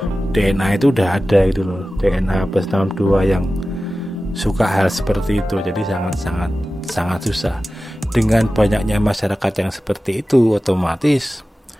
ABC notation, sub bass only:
X:1
M:4/4
L:1/16
Q:1/4=79
K:Eb
V:1 name="Sub bass" clef=bass
E,,,3 D,,, z2 D,,, D,,, z2 D,,,3 z3 | F,,,3 E,,, z2 E,,, E,,, z2 E,,,3 z3 | C,,3 B,,, z2 B,,, B,,, z2 B,,,2 ^F,,,4 |]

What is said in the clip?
DNA itu udah ada itu loh. DNA plus 62 yang suka hal seperti itu. Jadi sangat sangat sangat susah. Dengan banyaknya masyarakat yang seperti itu otomatis